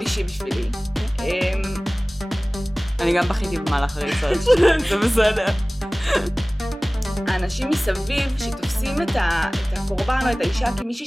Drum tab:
HH |xxoxxxoxxxoxxxox|xxoxxxoxxxoxxxox|xxoxxxoxxxoxxxox|xxoxxxoxxxoxxxox|
SD |o---o---o---o---|o---o---o---o---|o---o---o---o---|o---o---o---o---|
BD |o---o---o---o---|o---o---o---o---|o---o---o---o---|o---o---o---o---|

HH |xxoxxxoxxxoxxxox|xxoxxxoxxxoxxxox|
SD |o---o---o---o---|o---o---o---o---|
BD |o---o---o---o---|o---o---o---o---|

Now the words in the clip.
אישי בשבילי. כן. אמ, אני גם בכיתי במהלך הריסרצ', זה בסדר. האנשים מסביב שתופסים את, ה, את הקורבן או את האישה כמישהי